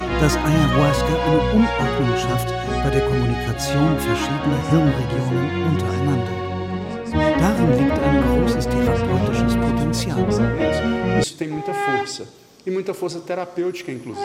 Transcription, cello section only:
0.09 B2
0.52 B2
0.95 B2
1.38 B2
1.81 A#2
2.24 A#2
2.67 B2
3.10 B2
3.54 C#3
4.41 D#3
4.85 C#3
5.30 F#2
6.67 F#3
6.78 G#3
6.90 A#3
7.13 D#4
7.35 C#4
7.56 A#3
7.68 B3
7.78 C#4
7.89 D#4
7.99 C#4
8.21 B3
8.43 A#3
8.54 B3
8.65 B3
8.86 A#3
9.08 F#3
9.19 G#3
9.30 A#3
10.17 F#3
10.28 G#3
10.38 A#3
10.60 D#4
10.81 A#3
11.03 F#3
11.14 G#3

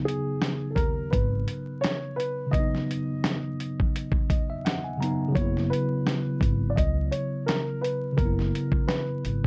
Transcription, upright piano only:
0.05 G#4
0.70 A4
0.75 A#4
1.11 B4
1.81 C#5
2.16 B4
2.51 D#5
5.35 C#5
5.70 B4
6.70 D5
6.76 D#5
7.11 C#5
7.46 A#4
7.81 B4
8.17 A#4
8.88 B4

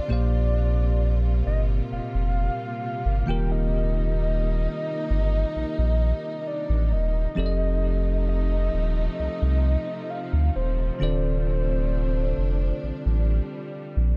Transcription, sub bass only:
0.10 A#1
1.46 G1
1.92 F1
2.14 F1
3.05 G1
3.28 D#1
5.10 G1
5.56 A#1
5.78 A#1
6.69 A1
6.92 D#1
7.37 F1
8.74 D#1
9.19 C2
9.42 C2
10.33 D2
10.56 D#1
11.01 D1
12.37 F1
12.83 A1
13.06 A1
13.96 A#1

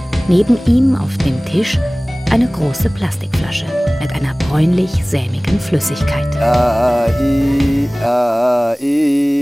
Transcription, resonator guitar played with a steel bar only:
Already playing: C5
0.12 C5
1.57 C5
1.76 D5
2.08 F#5
2.62 E5
3.68 D5
3.87 E5
5.80 A4 C5
6.00 A4 D5
6.36 D5 F#5
6.88 C5 E5
7.06 A4 D5
7.40 G4 B4
7.93 F#4 A4

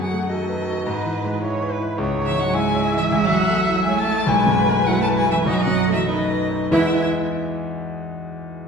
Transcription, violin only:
0.01 F#5
0.30 D#5
2.25 E5
2.40 F#5
2.54 G#5
2.98 E5
3.11 G#5
3.25 F#5
3.84 G#5
3.99 A5
4.28 G#5
4.87 F#5
5.02 A5
5.17 G#5
5.32 E5
5.47 F#5
5.54 E5
5.61 F#5
5.93 E5
6.09 D#5
6.71 E5

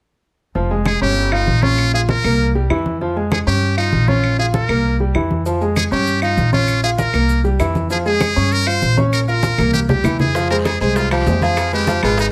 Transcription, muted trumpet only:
0.87 G#4
1.02 G4
1.33 D#4
1.63 F4
1.94 G#4
2.10 A#4
3.32 G#4
3.47 G4
3.78 D#4
4.08 F4
4.40 G#4
4.55 A#4
5.77 G#4
5.92 G4
6.23 D#4
6.53 F4
6.84 G#4
6.99 A#4
7.92 G#4
8.07 G#4
8.53 A#4
8.67 C5
9.13 A#4
9.28 A#4
9.74 G4
9.89 G4
10.20 G#4
10.51 A#4
10.66 G#4
10.81 G#4
10.96 F4
11.12 G4
11.43 G#4
11.74 G4
12.04 F4
12.20 D#4

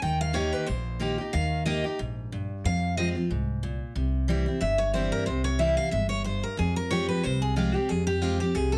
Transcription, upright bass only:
0.03 D#2
0.69 A#1
1.34 D#2
1.99 A#1
2.64 F2
3.30 C2
3.95 C2
4.61 G1
5.27 C2
5.93 G1
6.59 F2
7.25 C2
7.90 F2
8.55 C2

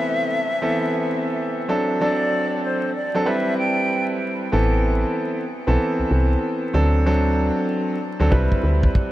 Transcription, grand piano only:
Already playing: E3 B3 C4 A4
0.62 E3 B3 C4 A4
1.68 F#3 C4 D4 A4
2.01 F#3 C4 D4 A4
3.14 F#3 C4 D4 A4
3.26 G3 C4 E4 B4
4.52 E3 B3 C4 A4
5.67 E3 B3 C4 A4
6.74 F#3 C4 D4 A4
7.06 F#3 C4 D4 A4
8.20 F#3 C4 D4 A4
8.31 G3 C4 E4 B4

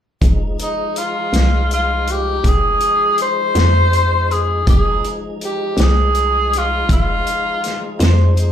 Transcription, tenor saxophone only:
0.62 D#4
0.98 F4
1.73 F4
2.11 G4
2.48 G#4
3.22 C5
4.32 G#4
4.68 G#4
5.45 G4
5.82 G#4
6.58 F4
6.92 F4

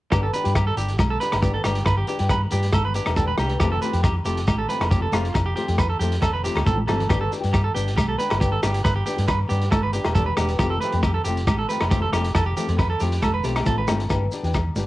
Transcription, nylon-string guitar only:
0.11 B3 D4 G4
0.33 B3 D4 G4
0.44 D4 G4
0.77 D4 G4, muted nylon-string guitar stroke
1.20 B3 D4 G4
1.42 B3 D4 G4
1.64 B3 D4 G4
2.07 B3 D4 G4
2.19 D4 G4
2.51 B3 D4 G4
2.95 B3 D4 G4
3.15 B3 D4 G4
3.38 B3 D4 G4
3.61 F3 A3 C4 G4
3.81 F3 A3 C4 G4
3.93 A3 C4 G4
4.25 F3 A3 C4 G4
4.68 F3 A3 C4 G4
4.91 F3 C4 G4, muted nylon-string guitar stroke
5.12 F3 A3 C4 G4
5.56 F3 A3 C4 G4
5.68 A3 C4 G4
6.01 F3 A3 C4 G4
6.43 F3 A3 C4 G4
6.65 F3 C4, muted nylon-string guitar stroke
6.88 F3 A3 C4 G4
7.09 B3 D4 G4
7.30 B3 D4 G4
7.41 D4 G4
7.74 B3 D4 G4
8.18 B3 D4 G4
8.41 B3 D4 G4
8.63 B3 D4 G4
9.06 B3 D4 G4
9.17 muted nylon-string guitar stroke
9.48 B3 D4 G4
9.93 B3 D4 G4
10.14 B3 D4 G4
10.38 B3 D4 G4
10.60 F3 A3 C4 G4
10.83 F3 A3 C4 G4
10.94 A3 C4 G4
11.26 F3 A3 C4 G4
11.69 F3 A3 C4 G4
11.90 F3 A3 C4 G4
12.13 F3 A3 C4 G4
12.57 F3 A3 C4 G4
12.68 A3 C4, muted nylon-string guitar stroke
13.00 F3 A3 C4 G4
13.43 F3 A3 C4 G4
13.65 F3 A3 C4, muted nylon-string guitar stroke
13.87 F3 A3 C4 G4
14.09 B3 D4 G4
14.32 B3 D4 G4
14.44 D4 G4
14.75 B3 D4 G4

